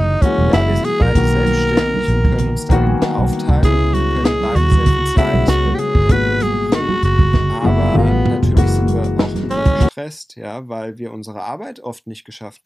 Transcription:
0.00 0.15 F#1 medium
0.00 0.21 E3 medium
0.00 0.23 G#3 medium
0.00 0.24 A#3 medium
0.00 0.23 D#4 medium
0.00 0.25 F#4 medium
0.21 1.05 E3 medium
0.21 1.05 G#3 medium
0.21 1.06 A#3 medium
0.21 0.53 C#4 medium
0.21 1.06 F#4 medium
0.21 kick medium
0.21 closed hi-hat medium
0.38 0.49 E1 medium
0.38 high conga medium
0.53 0.77 F#1 medium
0.53 0.86 E4 medium
0.53 snare medium
0.53 closed hi-hat medium
0.70 high conga medium
0.84 1.03 G#4 medium
0.84 closed hi-hat medium
0.84 muted conga soft
1.01 1.12 A#1 medium
1.01 2.87 A#4 medium
1.01 kick medium
1.14 2.04 B1 medium
1.14 2.25 D#3 medium
1.14 2.26 A#3 medium
1.14 2.26 B3 medium
1.14 2.27 F#4 medium
1.14 kick medium
1.14 closed hi-hat medium
1.14 muted conga soft
1.46 closed hi-hat medium
1.46 high conga medium
1.77 snare medium
1.77 closed hi-hat medium
1.94 high conga medium
2.08 2.56 A#1 medium
2.08 closed hi-hat medium
2.25 kick medium
2.25 high conga medium
2.25 low conga medium
2.39 closed hi-hat medium
2.39 low conga medium
2.69 2.93 A#1 medium
2.69 3.52 D#3 medium
2.69 3.53 A#3 medium
2.69 3.53 B3 medium
2.69 3.54 F#4 medium
2.69 2.86 A#5 medium
2.69 kick medium
2.69 closed hi-hat medium
2.69 muted conga soft
2.87 3.00 G#5 medium
2.87 high conga medium
3.01 3.59 F#5 medium
3.01 muted fingered electric bass stroke soft
3.01 snare medium
3.01 closed hi-hat medium
3.01 muted conga soft
3.18 3.29 B1 medium
3.18 high conga medium
3.33 closed hi-hat medium
3.48 3.59 C2 medium
3.48 kick medium
3.61 4.52 C#2 medium
3.61 4.72 C#3 medium
3.61 4.73 G#3 medium
3.61 4.73 B3 medium
3.61 4.74 E4 medium
3.61 3.95 G#4 medium
3.61 kick medium
3.61 closed hi-hat medium
3.93 4.26 F#4 medium
3.93 closed hi-hat medium
3.93 high conga medium
4.24 4.57 G#4 medium
4.24 snare medium
4.24 closed hi-hat medium
4.24 muted conga soft
4.40 snare soft
4.40 high conga medium
4.56 4.87 D#2 medium
4.56 5.17 F#4 medium
4.56 closed hi-hat medium
4.71 kick medium
4.71 high conga medium
4.71 low conga medium
4.86 5.10 C#2 medium
4.86 kick medium
4.86 closed hi-hat medium
4.86 muted conga soft
4.86 low conga medium
5.15 5.99 C#3 medium
5.15 5.99 G#3 medium
5.15 6.00 B3 medium
5.15 5.46 E4 medium
5.15 6.01 F#4 medium
5.15 kick medium
5.15 closed hi-hat medium
5.15 muted conga soft
5.34 5.45 B1 medium
5.34 high conga medium
5.48 5.71 C#2 medium
5.48 5.76 F#4 medium
5.48 snare medium
5.48 closed hi-hat medium
5.65 high conga medium
5.74 5.81 G4 medium
5.79 6.13 G#4 medium
5.79 closed hi-hat medium
5.79 muted conga soft
5.95 6.10 G1 medium
5.95 kick medium
6.09 6.98 G#1 medium
6.09 7.20 A#2 medium
6.09 7.20 B2 medium
6.09 7.20 G#3 medium
6.09 7.21 F#4 medium
6.09 6.44 B4 loud
6.09 kick medium
6.09 closed hi-hat medium
6.09 muted conga soft
6.40 6.67 G#4 medium
6.40 closed hi-hat medium
6.40 high conga medium
6.67 6.76 G#4 medium
6.72 7.04 F#4 medium
6.72 snare medium
6.72 closed hi-hat medium
6.89 high conga medium
7.03 7.50 F#1 medium
7.03 7.55 F#4 medium
7.03 closed hi-hat medium
7.19 kick medium
7.19 high conga medium
7.19 low conga medium
7.33 kick medium
7.33 snare soft
7.33 muted conga soft
7.33 low conga medium
7.60 7.92 B2 medium
7.60 7.95 G#3 medium
7.60 7.68 F#4 medium
7.64 7.89 F#1 medium
7.64 7.95 A#3 medium
7.64 7.96 E4 medium
7.64 7.96 F#4 medium
7.64 high tom medium
7.81 high tom medium
7.81 high conga medium
7.94 8.12 G1 medium
7.94 8.49 B2 medium
7.94 8.50 G3 medium
7.94 8.50 A3 medium
7.94 8.51 F4 medium
7.94 mid tom medium
7.94 muted conga soft
7.98 8.41 B3 medium
8.12 8.23 A1 medium
8.12 high conga medium
8.26 floor tom loud
8.26 low conga medium
8.42 8.53 F1 medium
8.42 floor tom medium
8.54 9.50 F#1 medium
8.54 9.66 E3 medium
8.54 9.67 G#3 medium
8.54 9.67 A#3 medium
8.54 9.68 F#4 medium
8.54 kick medium
8.54 closed hi-hat medium
8.54 muted conga soft
8.74 closed hi-hat soft
8.87 closed hi-hat medium
8.87 high conga medium
9.04 closed hi-hat soft
9.18 snare medium
9.18 muted conga soft
9.18 high conga medium
9.35 snare soft
9.35 closed hi-hat soft
9.35 high conga medium
9.49 9.82 G#1 medium
9.49 9.89 C#4 medium
9.49 closed hi-hat medium
9.49 muted conga soft
9.65 kick medium
9.65 closed hi-hat medium
9.65 high conga medium
9.65 low conga medium
9.78 9.89 E3 medium
9.78 9.89 G#3 medium
9.78 9.89 A#3 medium
9.78 kick medium
9.78 closed hi-hat medium
9.78 muted conga soft
9.78 low conga medium
9.82 9.89 F#4 medium

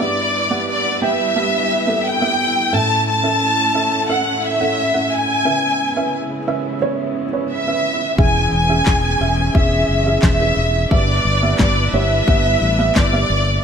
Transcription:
0.00 0.98 G2 soft
0.00 2.70 G3 medium
0.00 0.42 B3 medium
0.00 2.70 D4 medium
0.00 8.14 E4 medium
0.00 0.42 G4 medium
0.00 2.70 B4 medium
0.00 0.69 D5 medium
0.00 0.42 E5 medium
0.50 0.93 B3 medium
0.50 0.93 G4 soft
0.50 0.93 F#5 medium
0.70 1.00 D5 medium
1.01 1.30 B3 medium
1.01 1.30 G4 medium
1.01 2.05 E5 medium
1.01 1.30 G5 medium
1.36 1.78 B3 medium
1.36 1.79 G4 medium
1.36 1.79 E5 medium
1.87 2.15 B3 medium
1.87 2.16 G4 medium
1.87 2.16 A4 medium
2.06 2.73 G5 medium
2.21 2.64 B3 medium
2.21 2.64 G4 medium
2.21 2.64 E5 medium
2.72 3.71 A2 medium
2.72 5.43 A3 medium
2.72 3.15 C#4 medium
2.72 5.43 C#4 medium
2.72 3.15 A4 medium
2.72 3.15 E5 medium
2.72 3.07 A5 medium
3.09 4.06 A5 medium
3.23 3.66 C#4 medium
3.23 3.66 A4 soft
3.23 3.66 E5 medium
3.75 4.03 C#4 medium
3.75 4.03 A4 medium
3.75 4.03 E5 medium
4.09 4.52 C#4 medium
4.09 4.52 A4 medium
4.09 4.52 E5 medium
4.09 4.44 F#5 medium
4.45 5.12 E5 medium
4.60 4.89 C#4 medium
4.60 4.89 A4 medium
4.60 4.89 F#5 medium
4.94 5.37 C#4 medium
4.94 5.37 A4 medium
4.94 5.37 F#5 medium
5.14 6.15 G#5 medium
5.45 6.43 C#3 soft
5.45 8.16 C#3 medium
5.45 8.15 G#3 medium
5.45 10.87 B3 medium
5.45 5.88 C#4 medium
5.45 5.88 B4 medium
5.45 5.88 E5 medium
5.96 6.39 C#4 medium
5.96 6.39 B4 medium
5.96 6.39 E5 medium
6.47 6.76 C#4 medium
6.47 6.76 B4 medium
6.47 6.76 E5 medium
6.82 7.24 C#4 medium
6.82 7.24 B4 medium
6.82 7.25 C#5 medium
7.33 7.61 C#4 medium
7.33 7.61 B4 medium
7.33 7.62 C#5 medium
7.52 8.15 E5 medium
7.67 8.10 C#4 medium
7.67 8.10 B4 medium
7.67 8.10 E5 medium
8.18 8.46 E1 medium
8.18 9.17 E3 medium
8.18 10.89 E3 medium
8.18 8.61 C#4 medium
8.18 10.89 C#4 medium
8.18 8.61 G#4 medium
8.18 10.89 G#4 medium
8.18 8.61 E5 medium
8.18 8.53 G#5 medium
8.18 kick medium
8.52 8.80 E1 medium
8.52 9.52 G#5 medium
8.69 9.12 C#4 medium
8.69 9.12 G#4 soft
8.69 9.12 E5 medium
8.86 9.15 E1 medium
8.86 kick medium
8.86 snare medium
8.86 clap medium
9.20 9.49 E1 medium
9.20 9.49 C#4 medium
9.20 9.49 G#4 medium
9.20 9.49 E5 medium
9.54 9.83 E1 medium
9.54 9.97 C#4 medium
9.54 9.98 G#4 medium
9.54 9.98 E5 medium
9.54 10.23 E5 medium
9.54 kick medium
9.89 10.17 F#1 medium
10.06 10.34 C#4 medium
10.06 10.35 G#4 medium
10.06 10.35 E5 medium
10.22 10.51 E1 medium
10.22 10.88 E5 medium
10.22 kick loud
10.22 snare medium
10.22 clap medium
10.40 10.83 C#4 medium
10.40 10.83 G#4 soft
10.40 10.83 B4 medium
10.57 10.85 E1 medium
10.91 11.19 G1 medium
10.91 11.90 G2 soft
10.91 13.61 G3 medium
10.91 11.34 B3 medium
10.91 13.61 D4 medium
10.91 13.61 E4 medium
10.91 11.34 G4 medium
10.91 13.61 B4 medium
10.91 11.60 D5 medium
10.91 11.34 E5 medium
10.91 kick medium
11.25 11.53 G1 medium
11.42 11.85 B3 medium
11.42 11.85 G4 soft
11.42 11.85 E5 medium
11.59 11.88 G1 medium
11.59 11.92 D5 medium
11.59 kick medium
11.59 snare medium
11.59 clap medium
11.93 12.21 G1 medium
11.93 12.22 B3 medium
11.93 12.22 G4 medium
11.93 12.22 C#5 medium
11.93 12.97 E5 medium
12.28 12.56 G1 medium
12.28 12.70 B3 medium
12.28 12.70 G4 medium
12.28 12.71 E5 medium
12.28 kick loud
12.62 12.90 A1 medium
12.78 13.07 B3 medium
12.78 13.07 G4 medium
12.78 13.07 E5 medium
12.95 13.24 G1 medium
12.95 13.63 D5 medium
12.95 kick loud
12.95 snare loud
12.95 clap medium
13.13 13.56 B3 medium
13.13 13.56 G4 medium
13.13 13.56 E5 medium
13.30 13.58 G1 medium

